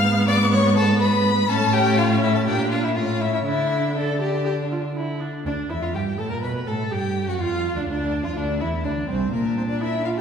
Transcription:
0.00 1.45 G#2 medium
0.00 1.45 B3 loud
0.00 0.26 F5 loud
0.00 0.26 F6 loud
0.28 0.36 D5 loud
0.28 0.51 D6 loud
0.52 0.76 C#5 medium
0.52 0.76 C#6 loud
0.76 1.00 A4 loud
0.76 0.84 A5 loud
1.00 1.48 B4 loud
1.00 1.51 B5 loud
1.49 2.48 A2 medium
1.49 2.49 C#4 medium
1.49 1.75 A4 medium
1.49 1.75 A5 loud
1.73 1.99 G4 loud
1.73 1.99 G5 loud
1.98 2.22 F4 medium
1.98 2.21 F5 loud
2.22 2.35 E4 medium
2.22 2.34 E5 loud
2.34 2.45 A4 medium
2.34 2.40 A5 loud
2.46 2.98 A#2 medium
2.46 2.96 D4 medium
2.46 2.70 G4 medium
2.46 2.71 G5 loud
2.70 2.85 F4 medium
2.70 2.83 F5 medium
2.84 2.98 E4 medium
2.84 2.89 E5 medium
2.96 3.45 A2 medium
2.96 3.48 C#4 medium
2.96 3.22 F4 medium
2.96 3.23 F5 medium
3.21 3.32 E4 medium
3.21 3.34 E5 medium
3.33 3.38 E4 medium
3.33 3.39 E5 medium
3.45 5.22 D3 medium
3.45 3.96 D4 medium
3.45 3.95 E4 medium
3.45 3.98 E5 medium
3.96 4.94 D4 medium
3.96 4.20 A4 medium
3.96 4.96 D5 medium
4.21 4.45 G4 medium
4.45 4.53 G4 medium
4.71 4.79 F4 medium
4.96 5.22 E4 medium
5.20 5.45 D4 medium
5.46 5.54 D2 medium
5.46 5.71 D4 medium
5.46 5.54 D4 medium
5.46 5.54 D5 medium
5.70 5.82 E2 medium
5.70 5.81 E4 medium
5.70 5.75 E4 medium
5.70 5.85 E5 medium
5.82 5.96 F2 medium
5.82 5.95 F4 medium
5.82 5.87 F4 medium
5.82 5.96 F5 medium
5.93 6.18 G2 medium
5.93 6.20 G4 medium
5.93 6.02 G4 medium
5.93 6.20 G5 medium
6.18 6.32 A2 medium
6.18 6.30 A4 medium
6.18 6.34 A5 medium
6.31 6.44 A#2 medium
6.31 6.42 A#4 medium
6.31 6.36 A#4 medium
6.31 6.43 A#5 medium
6.42 6.67 B2 medium
6.42 6.69 B4 medium
6.42 6.52 B4 medium
6.42 6.51 B5 medium
6.67 6.91 A2 medium
6.67 6.93 A4 medium
6.67 6.94 A4 medium
6.67 6.75 A5 medium
6.92 7.29 G2 medium
6.92 7.30 G4 medium
6.92 7.27 G5 medium
7.28 7.41 F#2 medium
7.28 7.39 F#4 medium
7.28 7.42 F#4 medium
7.28 7.33 F#5 medium
7.39 7.77 F2 medium
7.39 7.75 F4 medium
7.39 7.78 F4 medium
7.39 7.75 F5 medium
7.76 7.87 D2 medium
7.76 7.88 D4 medium
7.76 7.81 D5 medium
7.87 8.25 D2 medium
7.87 8.26 D4 medium
7.87 8.23 D5 medium
8.24 8.35 F2 medium
8.24 8.38 F4 medium
8.24 8.36 F4 medium
8.24 8.35 F5 medium
8.36 8.62 D2 medium
8.36 8.60 D4 medium
8.36 8.62 D4 medium
8.36 8.59 D5 medium
8.60 8.86 E2 medium
8.60 8.86 E4 medium
8.60 8.69 E4 medium
8.60 8.68 E5 medium
8.84 9.08 D2 medium
8.84 9.08 D4 medium
8.84 8.92 D5 medium
9.08 9.32 C2 medium
9.08 9.16 C4 medium
9.08 9.32 C4 medium
9.08 9.32 C5 medium
9.33 10.21 A#2 medium
9.33 9.41 A#3 medium
9.33 10.21 D4 medium
9.33 9.57 A#4 medium
9.57 9.62 C4 medium
9.57 9.62 C5 medium
9.69 9.83 D4 medium
9.69 9.81 D5 medium
9.81 10.06 E4 medium
9.81 10.04 E5 medium
10.05 10.19 F4 medium
10.05 10.10 F5 medium
10.17 10.21 G4 medium

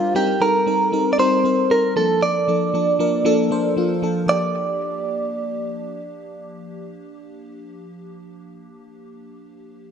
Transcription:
0.00 0.15 G3 loud
0.00 0.17 D4 loud
0.00 0.15 F4 medium
0.00 0.17 F4 medium
0.00 0.17 G4 medium
0.00 0.17 A4 medium
0.00 0.16 A#4 loud
0.00 0.17 C5 medium
0.15 0.33 G3 medium
0.15 0.33 C4 medium
0.15 0.34 D#4 medium
0.15 0.42 G4 medium
0.15 0.34 A#4 medium
0.40 0.59 G3 medium
0.40 0.59 C4 medium
0.40 0.59 D#4 medium
0.40 0.60 A4 medium
0.40 1.12 A#4 medium
0.66 0.85 G3 medium
0.66 0.85 C4 medium
0.66 0.85 D#4 medium
0.66 0.85 A#4 medium
0.92 1.11 G3 medium
0.92 1.11 C4 medium
0.92 1.11 D#4 medium
0.92 1.11 A#4 medium
1.13 1.19 D5 medium
1.18 1.37 G3 medium
1.18 1.37 C4 medium
1.18 1.37 D#4 medium
1.18 1.37 A#4 medium
1.18 1.72 C5 medium
1.44 1.63 G3 medium
1.44 1.63 C4 medium
1.44 1.63 D#4 medium
1.44 1.63 A#4 medium
1.70 1.88 G3 medium
1.70 1.89 C4 medium
1.70 1.89 D#4 medium
1.70 1.89 A#4 medium
1.70 1.96 A#4 medium
1.96 2.39 F3 medium
1.96 2.39 A#3 medium
1.96 2.39 D4 medium
1.96 2.21 A4 medium
1.96 2.39 A4 medium
2.23 3.73 D5 medium
2.48 2.66 F3 medium
2.48 2.66 A#3 medium
2.48 2.66 D4 medium
2.48 2.67 A4 medium
2.74 2.92 F3 medium
2.74 2.92 A#3 medium
2.74 2.92 D4 medium
2.74 2.93 A4 medium
2.99 3.18 F3 medium
2.99 3.18 A#3 medium
2.99 3.18 D4 medium
2.99 3.18 A#4 medium
3.25 3.43 F3 loud
3.25 3.44 A#3 medium
3.25 3.44 D4 medium
3.25 3.44 A4 loud
3.51 3.69 F3 medium
3.51 3.69 A#3 medium
3.51 3.70 D4 medium
3.51 3.70 C5 medium
3.76 3.95 F3 medium
3.76 3.95 A#3 medium
3.76 3.96 D4 medium
3.76 3.96 F4 medium
4.02 4.21 F3 medium
4.02 4.21 A#3 medium
4.02 4.21 D4 medium
4.02 4.22 A4 medium
4.26 7.48 F3 medium
4.26 7.50 A#3 medium
4.26 7.51 D4 medium
4.26 7.51 D5 medium
4.31 7.53 G4 medium

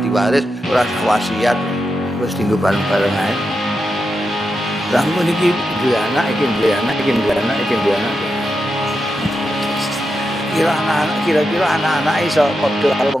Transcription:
0.00 0.37 B2 medium
0.00 0.38 F#3 medium
0.00 0.38 B3 medium
0.00 0.38 D#4 medium
0.00 0.39 F#4 medium
0.64 2.71 F#2 medium
0.64 2.72 C#3 medium
0.64 2.72 F#3 medium
0.64 2.72 A#3 medium
0.64 2.73 C#4 medium
0.64 2.73 F#4 medium
2.72 3.76 G#2 loud
2.72 3.51 D#3 loud
2.72 3.24 G#3 medium
2.72 3.24 C4 loud
2.72 3.26 D#4 medium
2.72 3.26 G#4 loud
3.24 3.52 G#3 medium
3.24 3.50 C4 medium
3.24 3.50 D#4 medium
3.24 3.49 G#4 medium
3.49 3.77 G#3 medium
3.49 3.76 C4 medium
3.49 3.78 D#4 medium
3.49 3.78 G#4 medium
3.76 4.54 G#2 medium
3.76 4.55 D#3 loud
3.76 4.27 G#3 loud
3.76 4.28 C4 loud
3.76 4.29 D#4 loud
3.76 4.30 G#4 loud
4.27 4.56 G#3 medium
4.27 4.54 C4 medium
4.27 4.54 D#4 medium
4.27 4.53 G#4 medium
4.54 4.79 G#3 medium
4.54 4.79 C4 medium
4.54 4.80 D#4 medium
4.54 4.81 G#4 medium
4.79 5.57 G#2 loud
4.79 5.58 D#3 loud
4.79 5.31 G#3 loud
4.79 5.31 C4 loud
4.79 5.33 D#4 loud
4.79 5.34 G#4 loud
5.31 5.59 G#3 medium
5.31 5.57 C4 medium
5.31 5.57 D#4 medium
5.31 5.56 G#4 medium
5.57 5.84 G#3 medium
5.57 5.83 C4 medium
5.57 5.84 D#4 medium
5.57 5.85 G#4 medium
5.82 6.59 G#2 loud
5.82 6.60 D#3 medium
5.82 6.35 G#3 loud
5.82 6.35 C4 loud
5.82 6.37 D#4 medium
5.82 6.38 G#4 loud
6.35 6.63 G#3 medium
6.35 6.60 C4 medium
6.35 6.62 D#4 medium
6.35 6.61 G#4 medium
6.62 6.87 C#3 medium
6.62 6.87 G#3 medium
6.62 6.88 C#4 medium
6.62 6.89 D#4 medium
6.62 6.89 G#4 medium
6.87 7.71 C#3 medium
6.87 7.39 G#3 medium
6.87 7.40 C#4 medium
6.87 7.41 D#4 loud
6.87 7.42 G#4 loud
7.40 7.92 G#3 medium
7.40 7.68 C#4 medium
7.40 7.67 D#4 medium
7.40 7.66 G#4 medium
7.66 7.92 C#4 medium
7.66 7.93 D#4 medium
7.66 7.94 G#4 medium
7.92 8.69 C#3 medium
7.92 8.42 G#3 medium
7.92 8.43 C#4 loud
7.92 8.44 D#4 loud
7.92 8.45 G#4 loud
8.42 8.94 G#3 medium
8.42 8.70 C#4 medium
8.42 8.69 D#4 medium
8.42 8.68 G#4 medium
8.68 8.95 C#4 medium
8.68 8.96 D#4 medium
8.68 8.96 G#4 medium
8.94 9.72 C#3 loud
8.94 9.46 G#3 medium
8.94 9.46 C#4 medium
8.94 9.47 D#4 loud
8.94 9.48 G#4 loud
9.46 9.99 G#3 medium
9.46 9.73 C#4 medium
9.46 9.73 D#4 medium
9.46 9.71 G#4 medium
9.72 9.98 C#4 medium
9.72 10.00 D#4 medium
9.72 10.00 G#4 medium
9.98 10.76 C#3 medium
9.98 10.49 G#3 medium
9.98 10.49 C#4 loud
9.98 10.51 D#4 loud
9.98 10.52 G#4 loud
10.50 11.02 G#3 medium
10.50 10.77 C#4 medium
10.50 10.77 D#4 medium
10.50 10.75 G#4 medium
10.75 11.01 C#4 medium
10.75 11.03 D#4 medium
10.75 11.03 G#4 medium
11.01 12.04 G#2 medium
11.01 11.80 D#3 loud
11.01 11.52 G#3 medium
11.01 11.53 C4 loud
11.01 11.54 D#4 medium
11.01 11.55 G#4 loud
11.52 11.80 G#3 medium
11.52 11.78 C4 medium
11.52 11.78 D#4 medium
11.52 11.77 G#4 medium
11.77 12.05 G#3 medium
11.77 12.05 C4 medium
11.77 12.06 D#4 medium
11.77 12.06 G#4 medium
12.04 12.83 G#2 medium
12.04 12.83 D#3 medium
12.04 12.56 G#3 loud
12.04 12.56 C4 loud
12.04 12.58 D#4 loud
12.04 12.58 G#4 loud
12.56 12.85 G#3 medium
12.56 12.83 C4 medium
12.56 12.83 D#4 medium
12.56 12.82 G#4 medium
12.82 13.09 G#3 medium
12.82 13.09 C4 medium
12.82 13.10 D#4 medium
12.82 13.11 G#4 medium
13.08 13.14 G#2 medium
13.08 13.14 D#3 medium
13.08 13.14 G#3 loud
13.08 13.14 C4 loud
13.08 13.14 D#4 loud

